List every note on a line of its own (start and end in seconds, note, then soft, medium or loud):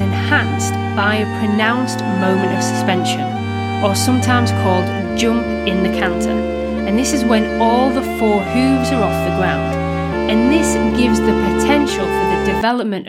0.00 1.57 G2 soft
0.00 1.64 A#3 soft
0.00 1.63 G4 soft
0.00 1.17 G5 soft
1.18 1.62 A#5 soft
1.60 3.37 A2 soft
1.60 3.36 C4 soft
1.60 3.35 F#4 soft
1.60 2.94 A5 soft
2.92 3.37 F#5 soft
3.35 5.08 G2 soft
3.35 4.21 A#3 soft
3.35 4.20 G4 soft
3.35 4.24 G5 soft
4.21 5.10 A#3 soft
4.21 5.06 G4 soft
4.21 5.08 D5 soft
5.07 8.45 D2 soft
5.07 6.77 A3 soft
5.07 6.74 F4 soft
5.07 5.95 D5 soft
5.93 6.79 C5 medium
6.77 8.43 A3 soft
6.77 8.43 F4 soft
6.77 8.04 D5 medium
8.05 8.48 F5 medium
8.46 10.13 E2 soft
8.46 10.14 C#4 soft
8.46 10.14 G4 soft
8.46 9.73 E5 medium
9.72 10.12 C#5 medium
10.12 11.89 D2 soft
10.12 10.94 F4 soft
10.12 10.94 A4 soft
10.12 10.93 D5 medium
10.95 11.90 F4 soft
10.95 11.86 A4 soft
10.95 11.90 A4 medium
11.87 12.61 C#2 soft
11.87 12.61 G4 soft
11.87 12.61 A4 soft
11.87 12.61 A5 medium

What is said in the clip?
enhanced by a pronounced moment of suspension, or sometimes called jump in the canter. And this is when all the four hooves are off the ground. And this gives the potential for the development